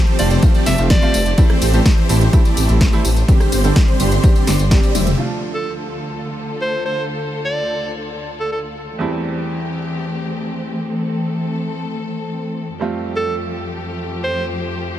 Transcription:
Already playing: F3 A3 C4 G4 C5 G5 A5
0.07 closed hi-hat
0.18 F1 F3 G3 A3 C4 F4 G4 C5 D5, open hi-hat, ride, tambourine
0.31 D5, closed hi-hat, tambourine
0.42 G3 A3 C4 F4, kick, closed hi-hat, ride, tambourine
0.54 F3 A3 C4 G4 D5, closed hi-hat, tambourine
0.66 F1 E5, snare, open hi-hat, ride, tambourine
0.78 F1 G3 A3 C4 F4, closed hi-hat, tambourine
0.90 F3 A3 C4 G4 C5 D5, kick, snare, closed hi-hat, ride, tambourine
1.02 G3 A3 C4 F4, closed hi-hat, tambourine
1.14 F1, open hi-hat, ride, tambourine
1.26 closed hi-hat, tambourine
1.37 E3 G3 A3 C4 E4 G4 C5 E5, kick, closed hi-hat, ride, tambourine
1.50 cross-stick, closed hi-hat
1.62 A1, open hi-hat, ride, tambourine
1.73 E3 G3 A3 C4 G4 C5, closed hi-hat, tambourine
1.86 kick, snare, closed hi-hat, ride, tambourine
1.98 closed hi-hat
2.09 A1 E3 G3 A3 C4 E4 G4 C5, open hi-hat, ride, tambourine
2.21 closed hi-hat, tambourine
2.33 G3 A3 C4 E4, kick, closed hi-hat, ride, tambourine
2.45 E3 A3 C4 G4 D5, closed hi-hat, tambourine
2.57 A1, open hi-hat, ride, tambourine
2.68 A1 G3 A3 C4 E4, closed hi-hat, tambourine
2.81 E3 A3 C4 G4 C5, kick, snare, closed hi-hat, ride, tambourine
2.92 G3 A3 C4 E4, closed hi-hat, tambourine
3.05 A1, open hi-hat, ride, tambourine
3.17 closed hi-hat, tambourine
3.28 D3 G3 C4 D4 G4 C5 D5 C6, kick, closed hi-hat, ride, tambourine
3.40 cross-stick, closed hi-hat, tambourine
3.52 G1, open hi-hat, ride, tambourine
3.64 D3 G3 C4 D4 G4 A4 C5, closed hi-hat, tambourine
3.76 kick, snare, closed hi-hat, ride, tambourine
3.88 closed hi-hat
3.99 G1 D3 G3 C4 D4 G4 C5, open hi-hat, ride, tambourine
4.12 closed hi-hat, tambourine
4.23 G3 C4 D4 G4, kick, closed hi-hat, ride, tambourine
4.35 D3 G3 C4 G4 D5, closed hi-hat, tambourine
4.47 G1, snare, open hi-hat, ride, tambourine
4.59 G1, closed hi-hat, tambourine
4.71 D3 G3 C4 D4 G4 D5, kick, snare, closed hi-hat, ride, tambourine
4.83 D3 G3 C4 G4 D5, closed hi-hat, tambourine
4.95 F1 D3 G3 C4 G4 E5, open hi-hat, high tom, ride, tambourine
5.07 closed hi-hat, mid tom, tambourine
5.18 D2 D3 F3 A3 D4 F4 A4
5.54 A4
6.62 C5
6.85 C5
7.45 D5
8.40 A4
8.52 A4
8.99 E2 E3 G3 A3 C4 E4 G4
10.90 A4
12.80 F2 F3 G3 A3 C4 F4 G4
13.16 A4
14.24 C5

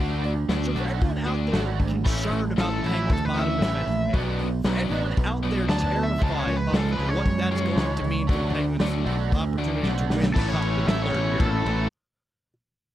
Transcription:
Already playing: D3 A3
0.00 D2 D4 F#4
0.24 A3 D4, open hi-hat
0.49 D2 D3 A3 D4 F#4, snare, open hi-hat
0.75 B1 A3 D4 F#4, open hi-hat
1.01 D2 A3 D4, kick, open hi-hat
1.26 D3 A3 D4 F#4, open hi-hat
1.52 G#1 A3 D4 F#4, snare, open hi-hat
1.79 A3 D4, kick, open hi-hat
2.04 A1 E3 A3 C#4 E4, kick, open hi-hat
2.31 A1 E3 A3, open hi-hat
2.57 A1 E3 A3 C#4 E4 A4, snare, open hi-hat
2.83 A1 E3 A3 C#4 E4, open hi-hat
3.10 D2 E3 A3 A4, kick, open hi-hat
3.25 B4
3.34 E3 A3 C#4 E4, open hi-hat
3.39 E5
3.61 A1 E3 A3 C#4 E5, snare, open hi-hat
3.87 A#1 E3 A3, open hi-hat
4.13 B1 B2 F#3 B3 D4, kick, open hi-hat
4.39 F#3 B3, open hi-hat
4.64 B1 B2 F#3 B3 D4, snare, open hi-hat
4.90 A1 F#3 B3 D4, open hi-hat
5.17 B1 F#3 B3, kick, open hi-hat
5.43 B2 F#3 B3 D4, open hi-hat
5.67 D2 F#3 B3 D4 A5, snare, open hi-hat
5.95 F#3 B3, open hi-hat
6.03 E5
6.18 C#2 C#3 F3 G#3 C#4, kick, open hi-hat
6.23 A5
6.39 C#5
6.44 C#2 F3 G#3, open hi-hat
6.57 B4
6.70 C#2 C#3 F3 G#3 C#4, snare, open hi-hat
6.76 A4
6.93 F3 B4
6.97 C#2 G#3 C#4, open hi-hat
7.09 C#5
7.13 snare
7.24 F#2 F3 G#3, kick, open hi-hat
7.51 C#3 F3 G#3 C#4, open hi-hat
7.65 snare
7.75 C#2 F3 G#3 C#4, snare, open hi-hat
8.01 C#2 F3 G#3, open hi-hat
8.27 D2 D3 F#3 A3 D4 F#4, kick, open hi-hat
8.53 A3 D4, open hi-hat
8.79 D2 D3 F#3 A3 D4, snare, open hi-hat
9.05 B1 A3 D4 F#4, open hi-hat
9.32 D2 A3 D4, kick, open hi-hat
9.58 D3 F#3 A3 D4, open hi-hat
9.83 B1 A3 D4 F#4, snare
10.10 A3 D4, snare
10.23 snare
10.34 A1 A2 E3 A3 C#4 E4 A4, kick, crash
10.48 C#5
10.61 A3 C#4 E4 A4, ride
10.87 A1 E3 A3 C#4 E4 A4 E5, snare, ride
11.02 C#5
11.13 A1 E3 A3 C#4, ride
11.38 A1 E3 A3 C#4 A4, kick, ride
11.65 A1 A3 C#4 E4 A4, ride

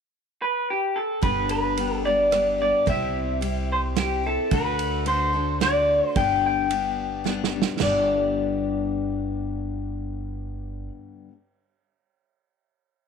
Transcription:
0.42 B4
0.70 G4
0.96 A4
1.21 G1 G2 D3 G3 B3 D4 G4 B4, kick, ride
1.49 B4, ride
1.77 G3 B3 D4 G4, ride
1.95 A4
2.04 G3 B3 D4 G4 D5
2.31 G3 B3 D4 G4, cross-stick, ride
2.58 G3 B3 D4 G4 D5
2.86 C2 C3 G3 C4 E4 G4 E5, kick, ride
3.41 G3 C4 E4 G4, ride
3.72 C5
3.95 G3 C4 E4 G4, snare, ride
4.00 G4
4.24 C4 E4 G4 A4
4.51 D2 D3 A3 D4 F#4 A4 B4, kick, ride
4.79 ride
5.05 A3 D4 F#4 A4 C5, ride
5.33 D4 F#4 A4
5.60 A3 D4 F#4 D5, snare, ride
5.64 A4
6.15 G1 G2 D3 G3 B3 D4 G4 G5, kick, ride
6.46 G5
6.69 G3 B3 D4 G4, ride
7.24 G3 B3 D4 G4, snare
7.44 snare
7.52 G3 B3 D4 G4
7.62 snare
7.78 G1 G2 D3 G3, snare, splash
7.82 B3 D4 G4 D5

